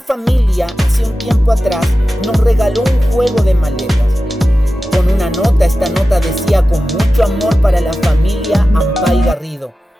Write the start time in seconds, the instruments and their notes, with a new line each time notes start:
0.27 string machine G#2 B3 D#4 F#4 A#4 C#5, kick, closed hi-hat, shaker
0.53 shaker
0.69 closed hi-hat
0.79 kick, snare, closed hi-hat, shaker
0.94 snare
1.04 shaker
1.20 closed hi-hat
1.31 kick, closed hi-hat, shaker
1.56 shaker
1.72 closed hi-hat
1.82 kick, snare, closed hi-hat, shaker
2.08 snare, shaker
2.23 closed hi-hat
2.34 kick, closed hi-hat, shaker
2.60 shaker
2.75 closed hi-hat
2.86 kick, snare, closed hi-hat, shaker
3.01 snare
3.11 shaker
3.27 closed hi-hat
3.38 kick, closed hi-hat, shaker
3.64 shaker
3.79 closed hi-hat
3.89 kick, snare, closed hi-hat, shaker
4.15 shaker
4.30 closed hi-hat
4.41 string machine F#2 A#3 E4 G#4, kick, closed hi-hat, shaker
4.67 shaker
4.82 closed hi-hat
4.92 kick, snare, closed hi-hat, shaker
5.08 snare
5.19 shaker
5.34 closed hi-hat
5.44 kick, closed hi-hat, shaker
5.71 shaker
5.86 closed hi-hat
5.96 kick, snare, closed hi-hat, shaker
6.22 snare, shaker
6.37 closed hi-hat
6.48 string machine A#4, kick, closed hi-hat, shaker
6.74 shaker
6.89 closed hi-hat
6.99 kick, snare, closed hi-hat, shaker
7.14 snare
7.25 shaker
7.41 closed hi-hat
7.51 kick, closed hi-hat, shaker
7.77 shaker
7.93 closed hi-hat
8.03 kick, snare, closed hi-hat, shaker
8.29 shaker
8.44 closed hi-hat
8.55 string machine G#2 B3 F#4 A#4, synth arpeggio sound F#3, analog synth pad D#5 D#6, kick, closed hi-hat, shaker
8.70 synth arpeggio sound G#3
8.81 synth pluck C#5, shaker
8.96 synth pluck F#5, closed hi-hat
9.06 synth arpeggio sound A#3, kick, snare, closed hi-hat, shaker
9.22 snare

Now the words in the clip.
familia hace un tiempo atrás nos regaló un juego de maletas. Con una nota, esta nota decía con mucho amor para la familia Ampay Garrido.